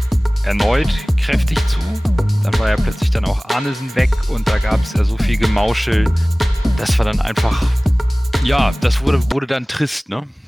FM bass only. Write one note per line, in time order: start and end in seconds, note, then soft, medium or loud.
0.12 0.57 G#1 loud
0.60 0.80 G#1 medium
0.84 0.95 D#1 loud
1.33 1.48 B1 loud
1.46 1.83 G#1 medium
1.81 2.14 D#2 medium
2.19 2.50 G#2 medium
2.53 2.73 G#1 medium
2.78 2.89 D#1 loud
3.26 3.37 G#1 medium
3.99 4.44 E1 loud
4.47 4.67 E1 medium
4.72 4.82 B1 loud
5.20 5.35 F#1 loud
5.33 5.70 E1 medium
5.68 6.01 B1 medium
6.06 6.37 E2 medium
6.41 6.61 E1 medium
6.65 6.76 B1 loud
7.14 7.24 E1 medium
7.51 7.60 B1 medium
7.62 7.82 B1 medium
7.86 8.31 B1 loud
8.34 8.54 B1 medium
8.59 8.69 F#1 loud
9.07 9.22 D#2 loud
9.20 9.32 B1 medium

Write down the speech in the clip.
erneut kräftig zu. Dann war ja plötzlich dann auch Arnesen weg und da gab es ja so viel Gemauschel. Das war dann einfach, ja, das wurde, wurde dann trist, ne?